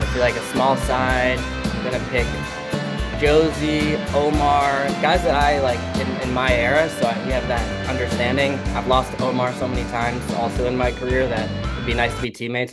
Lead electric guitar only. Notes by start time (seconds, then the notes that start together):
0.02 C5
0.42 B4
0.56 D5
0.97 E5
1.38 C5
1.74 B4
2.21 C5
2.74 D5
3.14 E5
3.53 D5
4.32 E5
4.86 F5
5.25 G5
5.67 E5
6.52 D5
7.05 E5
7.35 D5
10.81 B4
11.22 E5
11.37 D5
11.65 B4
12.09 A4
12.21 B4